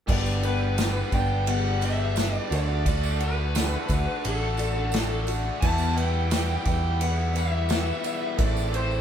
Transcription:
0.06 picked electric bass G1, twelve-string acoustic guitar G2 D3, overdriven electric guitar G3 B3 D4, upright piano G4 B4 D5, kick, crash
0.11 overdriven electric guitar G4
0.26 tambourine
0.42 overdriven electric guitar G3 B3 D4 G4, lead electric guitar B4, ride, tambourine
0.59 overdriven electric guitar B3 D4 G4
0.77 overdriven electric guitar G3 B3 D4 G4, snare, ride, tambourine
0.94 overdriven electric guitar B3 D4 G4
1.12 picked electric bass G1, overdriven electric guitar G3 B3 D4 G4, lead electric guitar G5, kick, ride, tambourine
1.46 twelve-string acoustic guitar G2 D3 G3 B3 D4 G4, lead electric guitar F#5, ride
1.65 overdriven electric guitar B3 D4 G4
1.81 overdriven electric guitar G3 B3 D4, lead electric guitar E5, ride, tambourine
1.85 overdriven electric guitar G4
1.99 overdriven electric guitar B3 D4 G4
2.15 overdriven electric guitar G3 B3 D4 G4, snare, ride, tambourine
2.35 lead electric guitar D5, tambourine
2.50 picked electric bass D2, overdriven electric guitar D3 A3 D4 F#4, upright piano F#4 A4 D5, lead electric guitar D5, ride, tambourine
2.69 overdriven electric guitar A3 D4 F#4
2.86 overdriven electric guitar D3 A3 D4 F#4, kick, ride
3.03 tambourine
3.19 overdriven electric guitar D3 A3 D4, twelve-string acoustic guitar F#4, lead electric guitar B4, ride, tambourine
3.24 overdriven electric guitar F#4
3.37 overdriven electric guitar A3 D4 F#4
3.54 overdriven electric guitar D3 A3 D4 F#4, snare, ride, tambourine
3.71 overdriven electric guitar A3 D4 F#4
3.88 picked electric bass D2, overdriven electric guitar D3 A3 D4 F#4, kick, ride, tambourine
4.24 picked electric bass A1, twelve-string acoustic guitar D3 A3 D4 F#4, lead electric guitar A4, ride
4.39 overdriven electric guitar A3 D4 F#4
4.56 overdriven electric guitar D3 A3 D4 F#4, ride, tambourine
4.73 overdriven electric guitar A3 D4 F#4
4.91 overdriven electric guitar D3 A3 D4 F#4, snare, ride, tambourine
5.10 tambourine
5.25 overdriven electric guitar D3 A3 D4 F#4, ride, tambourine
5.31 twelve-string acoustic guitar A3
5.43 overdriven electric guitar A3 D4 F#4
5.61 overdriven electric guitar E2 B2 E3 G3 B3 E4, picked electric bass E2, upright piano G4 B4 E5, lead electric guitar A5, kick, crash
5.78 tambourine
5.94 overdriven electric guitar E3 G3 B3 E4, lead electric guitar G5, ride, tambourine
5.99 twelve-string acoustic guitar E3
6.11 overdriven electric guitar E3 G3 B3 E4
6.28 overdriven electric guitar E2 B2 E3 G3 B3 E4, snare, ride, tambourine
6.48 overdriven electric guitar E3 G3 B3 E4, tambourine
6.63 picked electric bass E2, overdriven electric guitar E3 G3 B3 E4, lead electric guitar G5, kick, ride, tambourine
6.69 twelve-string acoustic guitar E3
7.01 twelve-string acoustic guitar E2 B2 E3 G3 B3 E4, lead electric guitar F#5, ride
7.16 overdriven electric guitar E3 G3 B3 E4
7.34 overdriven electric guitar E3 G3 B3 E4, lead electric guitar E5, ride, tambourine
7.51 overdriven electric guitar E3 G3 B3 E4
7.68 overdriven electric guitar E2 B2 E3 G3 B3 E4, snare, ride, tambourine
7.86 tambourine
8.03 overdriven electric guitar E3 G3 B3 E4, ride, tambourine
8.20 overdriven electric guitar E3 G3 B3 E4
8.37 picked electric bass A1, overdriven electric guitar A2 E3 A3 C4 E4, upright piano C4 A4 E5, lead electric guitar D5, kick, ride, tambourine
8.57 tambourine
8.72 overdriven electric guitar E3 A3 C4 E4, lead electric guitar C5, ride, tambourine
8.87 overdriven electric guitar A3 C4 E4, tambourine

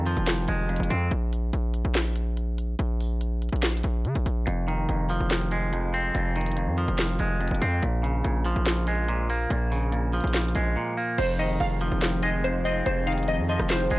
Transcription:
Already playing: 808-style bass F2, clean electric guitar F2 D#3 C4
0.06 clean electric guitar F3, closed hi-hat
0.17 808-style bass F1, closed hi-hat
0.27 snare, clap, closed hi-hat
0.48 808-style bass F1, clean electric guitar G#3, closed hi-hat
0.69 clean electric guitar F2, closed hi-hat
0.76 808-style bass F1, closed hi-hat
0.83 closed hi-hat
0.90 808-style bass F2, clean electric guitar C4, closed hi-hat
1.11 808-style bass A#1, closed hi-hat
1.33 closed hi-hat
1.53 808-style bass A#1, closed hi-hat
1.74 closed hi-hat
1.85 808-style bass A#1
1.95 snare, clap, closed hi-hat
2.06 closed hi-hat
2.16 closed hi-hat
2.37 closed hi-hat
2.58 closed hi-hat
2.79 808-style bass A#1, closed hi-hat
3.01 open hi-hat
3.21 closed hi-hat
3.42 closed hi-hat
3.49 808-style bass A#1, closed hi-hat
3.56 closed hi-hat
3.63 snare, clap, closed hi-hat
3.70 closed hi-hat
3.77 closed hi-hat
3.83 808-style bass A#1, closed hi-hat
4.05 808-style bass C#3, closed hi-hat
4.15 808-style bass A#1, closed hi-hat
4.26 808-style bass A#1, closed hi-hat
4.47 808-style bass F1, clean electric guitar F2, closed hi-hat
4.68 clean electric guitar D#3, closed hi-hat
4.89 808-style bass F1, clean electric guitar F2, closed hi-hat
5.10 clean electric guitar F3, closed hi-hat
5.20 808-style bass F1
5.31 snare, clap, closed hi-hat
5.41 closed hi-hat
5.51 clean electric guitar G#3, closed hi-hat
5.73 clean electric guitar F2, closed hi-hat
5.94 clean electric guitar C4, closed hi-hat
6.15 808-style bass F1, clean electric guitar F2, closed hi-hat
6.36 clean electric guitar D#3, closed hi-hat
6.41 closed hi-hat
6.46 closed hi-hat
6.52 closed hi-hat
6.57 clean electric guitar F2, closed hi-hat
6.67 808-style bass F2
6.78 clean electric guitar F3, closed hi-hat
6.88 808-style bass F1, closed hi-hat
6.99 snare, clap, closed hi-hat
7.19 808-style bass F1, clean electric guitar G#3, closed hi-hat
7.40 clean electric guitar F2, closed hi-hat
7.48 808-style bass F1, closed hi-hat
7.55 closed hi-hat
7.62 808-style bass F2, clean electric guitar C4, closed hi-hat
7.83 808-style bass A#1, clean electric guitar A#2, closed hi-hat
8.03 clean electric guitar C#3, closed hi-hat
8.24 808-style bass A#1, clean electric guitar A#2, closed hi-hat
8.45 clean electric guitar F3, closed hi-hat
8.56 808-style bass A#1
8.66 snare, clap, closed hi-hat
8.77 closed hi-hat
8.87 clean electric guitar G#3, closed hi-hat
9.09 clean electric guitar A#2, closed hi-hat
9.30 clean electric guitar A#3, closed hi-hat
9.50 808-style bass A#1, clean electric guitar A#2, closed hi-hat
9.71 clean electric guitar C#3, open hi-hat
9.92 clean electric guitar A#2, closed hi-hat
10.13 clean electric guitar F3, closed hi-hat
10.20 808-style bass A#1, closed hi-hat
10.27 closed hi-hat
10.34 snare, clap, closed hi-hat
10.41 closed hi-hat
10.48 closed hi-hat
10.55 808-style bass A#1, clean electric guitar G#3, closed hi-hat
10.76 clean electric guitar A#2
10.97 clean electric guitar A#3
11.18 808-style bass F1, clean electric guitar F2, analog synth pad F3 C4 D#4 G#4, synth pluck C5, closed hi-hat, crash
11.39 clean electric guitar D#3, synth pluck D#5, closed hi-hat
11.60 808-style bass F1, clean electric guitar F2, synth pluck F5, closed hi-hat
11.81 clean electric guitar F3, closed hi-hat
11.92 808-style bass F1
12.02 snare, clap, closed hi-hat
12.13 closed hi-hat
12.23 clean electric guitar G#3, synth pluck D#5, closed hi-hat
12.44 clean electric guitar F2, synth pluck C5, closed hi-hat
12.65 clean electric guitar C4, synth pluck D#5, closed hi-hat
12.86 808-style bass F1, clean electric guitar F2, synth pluck C5, closed hi-hat
13.07 clean electric guitar D#3, synth pluck F5, closed hi-hat
13.12 closed hi-hat
13.18 closed hi-hat
13.23 closed hi-hat
13.28 clean electric guitar F2, synth pluck D#5, closed hi-hat
13.39 808-style bass F2
13.49 clean electric guitar F3, synth pluck D#5, closed hi-hat
13.59 808-style bass F1, cross-stick, closed hi-hat
13.70 synth pluck C5, snare, clap, closed hi-hat
13.91 808-style bass F1, clean electric guitar G#3, closed hi-hat

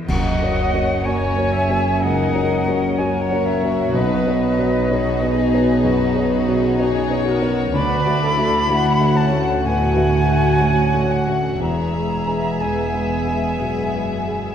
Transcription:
Already playing: grand piano B2 B3 E4 E5
0.08 double bass section F#1, cello section F#2, grand piano F#2, violin section A#3 F#4 D#5, viola section D#5, flute F#5, concert bass drum, crash
0.42 grand piano A#3 F#4 C#5
0.56 violin section C#4
0.74 grand piano A#3 F#4 C#5
1.03 grand piano A#3 F#4 C#5, violin section A#4 C#5, viola section C#5, flute G#5
1.37 grand piano A#3 F#4 C#5
1.54 violin section G#4, viola section E5
1.69 grand piano A#3 F#4 C#5
2.01 grand piano C#2, violin section D#4 A#4, viola section D#5, flute F#5
2.34 grand piano A#3 F#4 C#5
2.51 violin section C#4
2.67 grand piano A#3 F#4 C#5
2.98 grand piano A#3 F#4 C#5, violin section C#4 F#4 A#4, viola section C#5, flute G#5
3.22 flute F#5
3.31 grand piano A#3 F#4 C#5
3.46 flute E5
3.63 grand piano A#3 F#4 C#5
3.93 double bass section B1, grand piano B1, cello section B2, violin section D#4 B4, viola section B4, flute D#5
4.26 grand piano B3 F#4 C#5
4.41 violin section B4, viola section B4
4.59 grand piano B3 F#4 C#5
4.89 grand piano B3 F#4 C#5, violin section F#4, viola section G#4
5.22 grand piano B3 F#4 C#5
5.35 viola section F#4, violin section G#4
5.54 grand piano B3 F#4 C#5
5.84 grand piano F#2, violin section F#4, viola section G#4
6.15 grand piano B3 F#4 C#5
6.31 violin section F#4
6.47 grand piano B3 F#4 C#5
6.78 grand piano B3 F#4 C#5, viola section F#4, violin section G#4 C#5
7.10 grand piano B3 F#4 C#5
7.26 violin section F#4, viola section A#4
7.41 grand piano B3 F#4 C#5
7.74 grand piano D2, cello section D2, double bass section D2, violin section D4 F#4 D5, viola section B4, flute B5
8.06 grand piano A3 F#4 E5
8.23 violin section E4, viola section A4
8.37 grand piano A3 F#4 E5
8.69 grand piano A3 F#4 E5, violin section D4 F#5, viola section F#4
8.99 grand piano A3 F#4 E5
9.17 violin section C#4, flute A5
9.31 grand piano A3 F#4 E5
9.64 grand piano A2, violin section B3 F#4 F#5, flute G#5
9.96 grand piano A3 F#4 E5
10.14 violin section A3
10.28 grand piano A3 F#4 E5
10.60 grand piano A3 F#4 E5, violin section C#4
10.94 grand piano A3 F#4 E5
11.11 flute F#5
11.28 grand piano A3 F#4 E5
11.60 double bass section E1, grand piano E2, cello section E2, violin section B3 G#4 E5, viola section G#4, flute A#5
11.94 grand piano G#3 G#4 E5
12.27 grand piano G#3 G#4 E5
12.61 cello section E2, grand piano G#3 G#4 E5, flute G#5
12.93 grand piano G#3 G#4 E5
13.27 grand piano G#3 G#4 E5
13.60 cello section F#2, grand piano B2
13.92 grand piano G#3 G#4 E5
14.28 grand piano G#3 G#4 E5

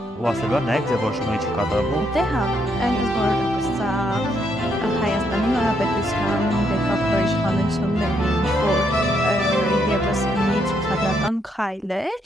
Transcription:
Already playing: harpsichord G3 B3 D4, cello section G3
0.24 double bass section C2, cello section C3, harpsichord C3, trumpet E4, viola section E4, violin section E4 E5
0.37 trumpet F4, violin section F4 F5
0.48 trumpet G4, violin section G4 G5
0.72 double bass section D2, cello section D3, harpsichord D3 C4 E4, viola section C4, trumpet A4, violin section A4 A5
0.84 trumpet B4, violin section B4 B5
0.96 trumpet C5, violin section C5 C6
1.19 double bass section E2, harpsichord E3 C4 E4, cello section E3, trumpet G4, violin section G4 G5
1.44 trumpet A4, violin section A4 A5
1.56 trumpet B4, violin section B4 B5
1.69 double bass section C2, harpsichord C3 C4 E4, cello section C3, viola section G4, trumpet C5, violin section C5 C6
1.93 trumpet G4, violin section G4 G5
2.16 double bass section B1, harpsichord B2, cello section B2, violin section A4 A5, trumpet A4
2.41 violin section G4 G5, trumpet G4
2.52 violin section F4 F5, trumpet F4
2.65 double bass section G1, harpsichord G2 D4 F4, cello section G2, viola section F4, violin section G4 G5, trumpet G4
3.14 double bass section C2, cello section C3, harpsichord C3, viola section E4
3.63 double bass section B1, cello section B2, harpsichord B2 C4 E4, viola section D4
4.10 double bass section A1, harpsichord A2, cello section A2, violin section C4 C5, viola section C4, trumpet C4
4.22 violin section D4 D5, trumpet D4
4.34 violin section E4 E5, trumpet E4
4.58 double bass section E1, harpsichord E2 A3 C4 E4, cello section E2, viola section C4, trumpet F4, violin section F4 F5
4.70 trumpet G4, violin section G4 G5
4.82 violin section A4 A5, trumpet A4
5.06 double bass section C2, harpsichord C2 A3 C4 E4, cello section C2, trumpet E4, violin section E4 E5
5.29 trumpet F4, violin section F4 F5
5.43 trumpet G4, violin section G4 G5
5.54 double bass section E1, harpsichord E2 A3 C4 E4, cello section E2, trumpet A4, violin section A4 A5
5.78 violin section E4 E5, trumpet E4
6.03 double bass section G#1, harpsichord G#2, cello section G#2, viola section D4, violin section F4 F5, trumpet F4
6.27 trumpet E4, violin section E4 E5
6.39 violin section D4 D5, trumpet D4
6.51 double bass section B1, harpsichord B2 B3 D4 E4, cello section B2, viola section E4, violin section E4 E5, trumpet E4
6.76 viola section D4
6.99 double bass section A1, harpsichord A2, cello section A2, viola section C4
7.47 double bass section E1, harpsichord E2 A3 C4 E4, cello section E2, viola section C4
7.95 double bass section D2, cello section D2, harpsichord D2, viola section B3, trumpet F4, violin section F4 F5
8.07 violin section G4 G5, trumpet G4
8.19 violin section A4 A5, trumpet A4
8.43 double bass section D2, harpsichord D3 B3 D4, cello section D3, viola section A3, violin section B4 B5, trumpet B4
8.54 violin section C5 C6, trumpet C5
8.66 violin section D5 D6, trumpet D5
8.90 double bass section E1, harpsichord E2, cello section E2, viola section G3, violin section E5 E6, trumpet E5
9.02 trumpet D5, violin section D5 D6
9.13 violin section E5, trumpet E5
9.18 violin section E6
9.38 harpsichord D2 B3 E4 G4, cello section D2, double bass section D2, violin section D5 D6, trumpet D5
9.52 trumpet C5, violin section C5 C6
9.63 trumpet B4, violin section B4 B5
9.87 harpsichord C2, double bass section C2, cello section C2, violin section E4 E5, trumpet E4
9.99 violin section F4 F5, trumpet F4
10.13 violin section G4 G5, trumpet G4
10.35 double bass section E1, harpsichord E2 A3 E4 A4, cello section E2, trumpet A4, violin section A4 A5
10.49 trumpet B4, violin section B4 B5
10.61 trumpet C5, violin section C5 C6
10.84 double bass section D2, harpsichord D2, cello section D2, viola section F3, trumpet A4, violin section A4 A5
10.96 trumpet E5, violin section E5 E6
11.08 trumpet D5, violin section D5 D6

